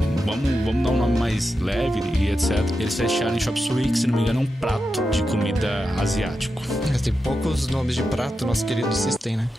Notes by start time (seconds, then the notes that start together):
Already playing: B3 E4 A4 C#5
0.00 E2, hi-hat pedal
0.16 snare
0.31 snare
0.44 D2 E4, kick, snare, crash
0.71 F4, kick
0.85 C2 A3 D4 G4 C5, hi-hat pedal, ride
1.15 snare, ride
1.27 A#1, snare, ride
1.57 kick
1.70 A#1 F4, ride
1.99 muted upright bass stroke, snare
2.13 D2 D4, hi-hat pedal, ride
2.42 G3 C4 F4 A#4, kick, ride
2.56 E2, hi-hat pedal, ride
2.71 snare
2.84 snare, ride
2.98 F2 A3 D4 F4 G4 C5, ride
3.13 snare
3.27 snare
3.41 A2 D4, hi-hat pedal, ride
3.69 snare, ride
3.83 A#2, ride
4.13 A#3 D#4 G#4 A#4
4.26 C3, ride
4.62 A#4
4.69 G#2, ride
4.73 G#4
4.80 A#4
4.88 G#4
4.94 A#3 D#4 F#4 G#4 C5
5.06 E4
5.12 E2, hi-hat pedal, mid tom
5.16 D#4
5.26 C#4, mid tom
5.34 C4
5.41 mid tom
5.48 B3
5.55 C2 A3, kick, crash
5.83 kick
5.97 A1 A3 D4 G4 B4, hi-hat pedal, ride
6.11 F1
6.26 E1, ride
6.39 B1, ride
6.68 A3 D4 G4 C5, snare
6.82 C2, snare, ride
7.11 kick
7.25 D2 A3 D4 G4 B4, hi-hat pedal, ride
7.54 kick
7.68 E2, hi-hat pedal, ride
7.97 G#3 A3 D4 G4 B4, snare, ride
8.10 F2, ride
8.15 A3
8.39 C4
8.52 A2 E4, hi-hat pedal, ride
8.69 snare
8.82 A3 D4 G4 B4, snare
8.95 G2 A4, ride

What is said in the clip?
vamos, vamos dar um nome mais leve e etc. Eles fecharam em Suey, que se não me engano é um prato de comida asiático. Tem poucos nomes de prato, nosso querido System, né?